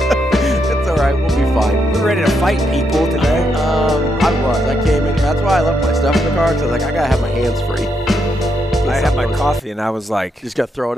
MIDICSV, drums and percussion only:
0, 0, Header, 1, 2, 480
1, 0, Start_track
1, 0, Tempo, 647249
1, 2394, Time_signature, 12, 3, 24, 8
1, 7116, End_track
2, 0, Start_track
2, 0, Title_t, "Drums"
2, 0, Note_on_c, 9, 42, 42
2, 74, Note_off_c, 9, 42, 0
2, 239, Note_on_c, 9, 42, 55
2, 246, Note_on_c, 9, 38, 93
2, 313, Note_off_c, 9, 42, 0
2, 320, Note_off_c, 9, 38, 0
2, 472, Note_on_c, 9, 42, 48
2, 546, Note_off_c, 9, 42, 0
2, 717, Note_on_c, 9, 36, 59
2, 721, Note_on_c, 9, 42, 47
2, 791, Note_off_c, 9, 36, 0
2, 795, Note_off_c, 9, 42, 0
2, 956, Note_on_c, 9, 36, 62
2, 957, Note_on_c, 9, 42, 60
2, 1031, Note_off_c, 9, 36, 0
2, 1032, Note_off_c, 9, 42, 0
2, 1199, Note_on_c, 9, 42, 53
2, 1273, Note_off_c, 9, 42, 0
2, 1440, Note_on_c, 9, 42, 54
2, 1515, Note_off_c, 9, 42, 0
2, 1680, Note_on_c, 9, 42, 70
2, 1688, Note_on_c, 9, 38, 84
2, 1754, Note_off_c, 9, 42, 0
2, 1762, Note_off_c, 9, 38, 0
2, 1918, Note_on_c, 9, 42, 56
2, 1992, Note_off_c, 9, 42, 0
2, 2167, Note_on_c, 9, 42, 60
2, 2174, Note_on_c, 9, 38, 30
2, 2241, Note_off_c, 9, 42, 0
2, 2249, Note_off_c, 9, 38, 0
2, 2400, Note_on_c, 9, 36, 86
2, 2401, Note_on_c, 9, 42, 69
2, 2474, Note_off_c, 9, 36, 0
2, 2475, Note_off_c, 9, 42, 0
2, 2645, Note_on_c, 9, 42, 47
2, 2719, Note_off_c, 9, 42, 0
2, 2883, Note_on_c, 9, 42, 54
2, 2958, Note_off_c, 9, 42, 0
2, 3121, Note_on_c, 9, 42, 64
2, 3129, Note_on_c, 9, 38, 82
2, 3196, Note_off_c, 9, 42, 0
2, 3203, Note_off_c, 9, 38, 0
2, 3364, Note_on_c, 9, 42, 48
2, 3439, Note_off_c, 9, 42, 0
2, 3600, Note_on_c, 9, 36, 66
2, 3609, Note_on_c, 9, 42, 47
2, 3674, Note_off_c, 9, 36, 0
2, 3683, Note_off_c, 9, 42, 0
2, 3837, Note_on_c, 9, 36, 70
2, 3839, Note_on_c, 9, 42, 57
2, 3912, Note_off_c, 9, 36, 0
2, 3913, Note_off_c, 9, 42, 0
2, 4074, Note_on_c, 9, 42, 51
2, 4148, Note_off_c, 9, 42, 0
2, 4319, Note_on_c, 9, 42, 48
2, 4393, Note_off_c, 9, 42, 0
2, 4554, Note_on_c, 9, 42, 60
2, 4561, Note_on_c, 9, 38, 87
2, 4628, Note_off_c, 9, 42, 0
2, 4635, Note_off_c, 9, 38, 0
2, 4797, Note_on_c, 9, 42, 44
2, 4871, Note_off_c, 9, 42, 0
2, 5040, Note_on_c, 9, 42, 51
2, 5114, Note_off_c, 9, 42, 0
2, 5277, Note_on_c, 9, 36, 85
2, 5278, Note_on_c, 9, 42, 68
2, 5351, Note_off_c, 9, 36, 0
2, 5352, Note_off_c, 9, 42, 0
2, 5522, Note_on_c, 9, 42, 45
2, 5596, Note_off_c, 9, 42, 0
2, 5761, Note_on_c, 9, 42, 53
2, 5835, Note_off_c, 9, 42, 0
2, 5998, Note_on_c, 9, 42, 70
2, 6005, Note_on_c, 9, 38, 84
2, 6072, Note_off_c, 9, 42, 0
2, 6079, Note_off_c, 9, 38, 0
2, 6239, Note_on_c, 9, 42, 53
2, 6314, Note_off_c, 9, 42, 0
2, 6475, Note_on_c, 9, 36, 62
2, 6480, Note_on_c, 9, 42, 50
2, 6549, Note_off_c, 9, 36, 0
2, 6554, Note_off_c, 9, 42, 0
2, 6713, Note_on_c, 9, 36, 62
2, 6714, Note_on_c, 9, 42, 58
2, 6787, Note_off_c, 9, 36, 0
2, 6788, Note_off_c, 9, 42, 0
2, 6952, Note_on_c, 9, 42, 50
2, 7026, Note_off_c, 9, 42, 0
2, 7116, End_track
0, 0, End_of_file